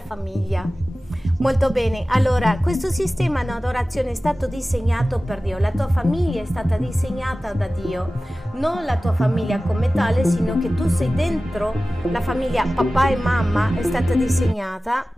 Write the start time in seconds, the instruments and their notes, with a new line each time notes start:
Already playing: sub bass F1, analog synth pad D#3 G#3 C4 F4
0.05 synth arpeggio sound F2
0.20 synth arpeggio sound F2
0.35 synth arpeggio sound G#2, analog synth pad C5
0.50 synth arpeggio sound F2
0.65 synth arpeggio sound F3
0.80 synth arpeggio sound F2
0.95 synth arpeggio sound C4
1.10 synth arpeggio sound F2
1.25 synth arpeggio sound F2
1.40 synth arpeggio sound C3
1.55 synth arpeggio sound F2
1.70 synth arpeggio sound G#3
1.85 synth arpeggio sound F2
2.00 synth arpeggio sound F2
2.15 synth arpeggio sound G#2
2.30 synth arpeggio sound F2
2.45 synth arpeggio sound F3
2.60 synth arpeggio sound F2
2.75 synth arpeggio sound C4
2.90 synth arpeggio sound F2
3.05 synth arpeggio sound F2
3.20 synth arpeggio sound C3
3.35 synth arpeggio sound F2
3.50 synth arpeggio sound G#3
3.65 synth arpeggio sound F2
3.80 synth arpeggio sound F2
3.94 synth arpeggio sound G#2
4.09 synth arpeggio sound F2
4.24 synth arpeggio sound F3
4.39 synth arpeggio sound F2
4.54 synth arpeggio sound C4
4.70 synth arpeggio sound F2
4.84 synth arpeggio sound F2
5.00 synth arpeggio sound C3
5.15 synth arpeggio sound F2
5.30 synth arpeggio sound G#3
5.45 synth arpeggio sound F2
5.60 synth arpeggio sound F2
5.75 synth arpeggio sound G#2
5.90 synth arpeggio sound F2
6.04 synth arpeggio sound F3
6.19 synth arpeggio sound F2
6.35 synth arpeggio sound C4
6.50 synth arpeggio sound F2
6.65 synth arpeggio sound F2
6.80 synth arpeggio sound C3
6.95 synth arpeggio sound F2
7.10 synth arpeggio sound G#3
7.25 synth arpeggio sound F2
7.40 synth arpeggio sound F2
7.55 synth arpeggio sound G#2
7.70 synth arpeggio sound F2
7.85 synth arpeggio sound F3
8.00 synth arpeggio sound F2
8.15 synth arpeggio sound C3
8.30 synth arpeggio sound F2
8.45 synth arpeggio sound A#2
8.60 synth arpeggio sound G#2
8.74 synth arpeggio sound G#3
8.89 sub bass F1, synth arpeggio sound F2
9.05 synth arpeggio sound F2
9.20 synth arpeggio sound C3
9.35 synth arpeggio sound F2
9.50 synth arpeggio sound G#3
9.65 synth arpeggio sound F2
9.80 synth arpeggio sound F2
9.95 synth arpeggio sound G#2
10.10 synth arpeggio sound F2
10.25 synth arpeggio sound F3
10.40 synth arpeggio sound F2
10.55 synth arpeggio sound C4
10.70 synth arpeggio sound F2
10.85 synth arpeggio sound F2
11.00 synth arpeggio sound C3
11.15 synth arpeggio sound F2
11.30 synth arpeggio sound G#3
11.45 synth arpeggio sound F2
11.60 synth arpeggio sound F2
11.75 synth arpeggio sound G#2
11.90 synth arpeggio sound F2
12.05 synth arpeggio sound F3
12.20 synth arpeggio sound F2
12.35 synth arpeggio sound C4
12.50 synth arpeggio sound F2
12.65 synth arpeggio sound F2
12.80 synth arpeggio sound C3
12.95 synth arpeggio sound F2
13.10 synth arpeggio sound G#3
13.25 synth arpeggio sound F2
13.40 synth arpeggio sound F2
13.55 synth arpeggio sound G#2
13.70 synth arpeggio sound F2
13.85 synth arpeggio sound F3
14.00 synth arpeggio sound F2
14.15 synth arpeggio sound C4
14.30 synth arpeggio sound F2
14.45 synth arpeggio sound F2